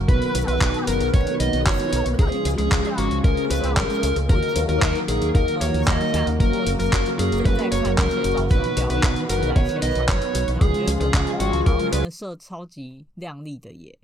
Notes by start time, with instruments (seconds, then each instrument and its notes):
Already playing: analog synth pad F#3 F#4
0.08 fingered electric bass B1, analog polysynth B2 B3 D#4 F#4 B4, analog synth pad D#3 B3 B4, lead electric guitar B4, kick, closed hi-hat
0.22 closed hi-hat
0.35 fingered electric bass B1, closed hi-hat
0.48 fingered electric bass B1, analog polysynth B2 B3 D#4 F#4 B4, lead electric guitar B4, closed hi-hat
0.61 fingered electric bass B1, kick, clap, closed hi-hat
0.74 closed hi-hat
0.87 fingered electric bass F#1, analog polysynth B2 B3 D#4 F#4 G#4, lead electric guitar A#4, closed hi-hat
1.01 fingered electric bass B1, closed hi-hat
1.14 fingered electric bass B1, lead electric guitar C#5, kick, closed hi-hat
1.27 analog polysynth B2 B3 D#4 F#4 B4, closed hi-hat
1.40 fingered electric bass B1, lead electric guitar D#5, closed hi-hat
1.53 fingered electric bass B1, closed hi-hat
1.66 fingered electric bass F#1, lead electric guitar C#5, kick, clap, closed hi-hat
1.79 analog polysynth B2 B3 D#4 F#4 B4, closed hi-hat
1.93 fingered electric bass B1, closed hi-hat
2.06 fingered electric bass B1, closed hi-hat
2.19 fingered electric bass C#2, analog polysynth C#3 G#3 C#4 F4 G#4, analog synth pad C#3 F3 G#3 F4 G#4, lead electric guitar G#4, kick, closed hi-hat
2.32 closed hi-hat
2.45 fingered electric bass C#2, closed hi-hat
2.58 fingered electric bass C#2, analog polysynth C#3 G#3 C#4 F4 G#4, lead electric guitar G#4, closed hi-hat
2.72 fingered electric bass C#2, kick, clap, closed hi-hat
2.85 closed hi-hat
2.98 fingered electric bass G#1, analog polysynth C#3 G#3 C#4 F4 G#4, lead electric guitar F#4, closed hi-hat
3.11 fingered electric bass C#2, closed hi-hat
3.24 fingered electric bass C#2, lead electric guitar A#4, kick, closed hi-hat
3.37 analog polysynth C#3 G#3 C#4 F4 G#4, closed hi-hat
3.51 fingered electric bass C#2, lead electric guitar B4, closed hi-hat
3.64 fingered electric bass C#2, closed hi-hat
3.77 fingered electric bass G#1, lead electric guitar A#4, kick, clap, closed hi-hat
3.90 analog polysynth C#3 G#3 C#4 F4 G#4, closed hi-hat
4.03 fingered electric bass C#2, closed hi-hat
4.16 fingered electric bass C#2, closed hi-hat
4.29 fingered electric bass D#2, analog polysynth D#3 A#3 D#4 F#4 A#4, analog synth pad D#3 F#3 A#3 F#4 A#4, lead electric guitar A#4, kick, closed hi-hat
4.43 closed hi-hat
4.56 fingered electric bass D#2, closed hi-hat
4.69 fingered electric bass D#2, analog polysynth D#3 A#3 D#4 F#4 A#4, lead electric guitar A#4, closed hi-hat
4.82 fingered electric bass D#2, kick, clap, closed hi-hat
4.95 closed hi-hat
5.08 fingered electric bass A#1, analog polysynth D#3 A#3 D#4 F#4 G#4, lead electric guitar G#4, closed hi-hat
5.22 fingered electric bass D#2, closed hi-hat
5.35 fingered electric bass D#2, lead electric guitar A#4, kick, closed hi-hat
5.48 analog polysynth D#3 A#3 D#4 F#4 A#4, closed hi-hat
5.61 fingered electric bass D#2, analog polysynth D#3 A#3 D#4 F#4 A#4, lead electric guitar C#5, closed hi-hat
5.74 fingered electric bass D#2, closed hi-hat
5.87 fingered electric bass D#2, lead electric guitar D#5, kick, clap, closed hi-hat
6.01 analog polysynth D#3 A#3 D#4 F#4 A#4, closed hi-hat
6.14 fingered electric bass D#2, closed hi-hat
6.27 fingered electric bass D#2, closed hi-hat
6.40 fingered electric bass F#1, analog synth pad C#3, analog polysynth A#3 C#4 F#4 A#4, lead electric guitar A#4, kick, closed hi-hat
6.53 closed hi-hat
6.66 fingered electric bass F#1, closed hi-hat
6.79 fingered electric bass F#1, analog polysynth A#3 C#4 F#4 A#4, lead electric guitar A#4, closed hi-hat
6.93 fingered electric bass F#1, kick, clap, closed hi-hat
7.06 closed hi-hat
7.19 fingered electric bass F#2, analog polysynth A#3 C#4 F#4 G#4, lead electric guitar G#4, closed hi-hat
7.32 fingered electric bass F#1, closed hi-hat
7.45 fingered electric bass F#1, lead electric guitar B4, kick, closed hi-hat
7.59 analog polysynth A#3 C#4 F#4 A#4, closed hi-hat
7.72 fingered electric bass F#1, lead electric guitar C#5, closed hi-hat
7.85 fingered electric bass F#1, closed hi-hat
7.98 fingered electric bass C#2, lead electric guitar A#4, kick, clap, closed hi-hat
8.11 analog polysynth A#3 C#4 F#4 A#4, closed hi-hat
8.24 fingered electric bass F#1, closed hi-hat
8.37 fingered electric bass F#1, closed hi-hat
8.51 fingered electric bass B1, analog polysynth B2 B3 D#4 F#4 B4, analog synth pad D#3 B3 B4, lead electric guitar B4, kick, closed hi-hat
8.64 closed hi-hat
8.77 fingered electric bass B1, closed hi-hat
8.90 fingered electric bass B1, analog polysynth B2 B3 D#4 F#4 B4, lead electric guitar B4, closed hi-hat
9.03 fingered electric bass B1, kick, clap, closed hi-hat
9.16 closed hi-hat
9.29 fingered electric bass F#1, analog polysynth B2 B3 D#4 F#4 G#4, lead electric guitar A#4, closed hi-hat
9.43 fingered electric bass B1, closed hi-hat
9.56 fingered electric bass B1, lead electric guitar C#5, kick, closed hi-hat
9.69 analog polysynth B2 B3 D#4 F#4 B4, closed hi-hat
9.82 fingered electric bass B1, lead electric guitar D#5, closed hi-hat
9.95 fingered electric bass B1, closed hi-hat
10.08 fingered electric bass F#1, lead electric guitar C#5, kick, clap, closed hi-hat
10.22 analog polysynth B2 B3 D#4 F#4 B4, closed hi-hat
10.35 fingered electric bass B1, closed hi-hat
10.48 fingered electric bass B1, closed hi-hat
10.61 fingered electric bass C#2, analog polysynth C#3 G#3 C#4 F4 G#4, analog synth pad C#3 F3 G#3 F4 G#4, lead electric guitar G#4, kick, closed hi-hat
10.74 closed hi-hat
10.87 fingered electric bass C#2, closed hi-hat
11.00 fingered electric bass C#2, analog polysynth C#3 G#3 C#4 F4 G#4, lead electric guitar G#4, closed hi-hat
11.14 fingered electric bass C#2, kick, clap, closed hi-hat
11.27 closed hi-hat
11.40 fingered electric bass G#1, analog polysynth C#3 G#3 C#4 F4 G#4, lead electric guitar F#4, closed hi-hat
11.53 fingered electric bass C#2, closed hi-hat
11.66 fingered electric bass C#2, lead electric guitar A#4, kick, closed hi-hat
11.79 analog polysynth C#3 G#3 C#4 F4 G#4, closed hi-hat
11.92 fingered electric bass C#2, lead electric guitar B4, closed hi-hat